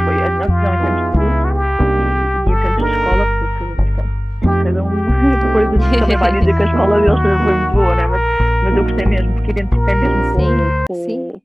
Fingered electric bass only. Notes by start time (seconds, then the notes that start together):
Already playing: F2
0.48 F2
1.14 C#2
1.80 C2
2.46 G1
3.11 G1
3.78 G1
4.44 F2
5.09 C2
5.76 C2
6.42 E2
7.07 D#2
7.73 A#1
8.40 A#1
9.05 A1
9.72 A#1
10.37 D2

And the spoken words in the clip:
Foi a melhor decisão em termos de curso e, e em termos de escola, porque, mas pronto, isto cada um, coisas também vai dizer que a escola deles também foi muito boa, né? mas, mas eu gostei mesmo, porque identifiquei mesmo com, sim, com, sim.